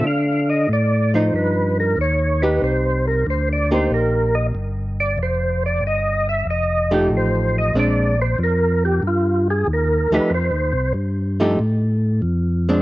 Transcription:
X:1
M:4/4
L:1/8
Q:"Swing" 1/4=94
K:Fmix
V:1 name="Tonewheel organ"
f e d c _c B _d c | c B (3c d c B e z d | c d e =e _e G c e | d c B G F _A B _c |
c2 z6 |]
V:2 name="Hollow-body jazz guitar"
z3 [F,E]3 z [EG]- | [EG]2 z [B,EG]3 z2 | z4 z [F,A,EG]3 | [_A,CD] z6 [F,=A,EG] |
z3 [F,A,EG] z3 [_A,CD] |]
V:3 name="Tonewheel organ" clef=bass
D,2 A,,2 G,,2 E,,2 | C,,2 D,,2 B,,,2 G,,,2 | F,,,2 G,,,2 F,,,2 A,,,2 | B,,,2 F,,2 G,,2 E,, E,, |
(3F,, E,, C,, G,,2 A,,2 F,,2 |]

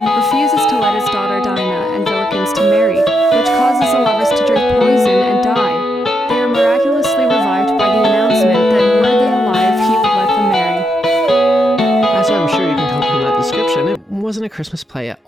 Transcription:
X:1
M:4/4
L:1/16
Q:1/4=120
K:Alyd
V:1 name="Shakuhachi"
g12 z4 | [K:Bdor] z4 c3 d e3 f3 e2- | e d2 c B8- B2 z2 | z4 c3 d e3 f3 e2- |
e3 c B6 f2 f2 a2 | g4 f2 e2 e2 c4 e2- | e6 z8 z2 |]
V:2 name="Clean electric guitar"
[B,G]2 [DB]2 [DA]2 [B,G]2 [B,G]4 [DB]4 | [K:Bdor] [EA]2 [DB]2 [Ec]4 [Ec]2 [DB]4 [B,G]2 | [EA]2 [DB]2 [B,G]2 [A,F]2 [B,F]4 [B,G]4 | [CA]2 [DB]2 [Ec]4 [Ec]2 [CA]4 [B,G]2 |
[CA]2 [A,F]2 [A,E]2 [G,E]2 [A,F]4 [A,F]4 | [B,G]2 [CA]2 [EB]4 [EB]2 [B,G]4 [A,F]2 | [B,G]2 [DB]2 [CA]2 [B,G]2 [B,G]4 [EB]4 |]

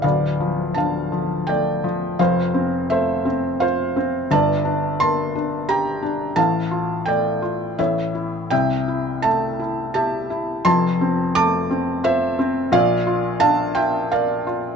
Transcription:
X:1
M:3/4
L:1/8
Q:1/4=85
K:Dm
V:1 name="Felt piano"
[df]2 [fa]2 [dg]2 | [cf]2 [ce]2 [cf]2 | [da]2 [ac']2 [gb]2 | [fa]2 [dg]2 [^ce]2 |
[eg]2 [ea]2 [ea]2 | [ac']2 [ad']2 [ce]2 | [df]2 [fa] [eg] [df]2 |]
V:2 name="Felt piano"
[D,,,D,,] F, D, F, A, F, | [F,,,F,,] C A, C F C | [G,,,G,,] D B, D G D | [A,,,A,,] F A, F [A,,,A,,] E |
[C,,C,] E A, E G E | [F,,,F,,] C A, C F C | [B,,,B,,] F D F B F |]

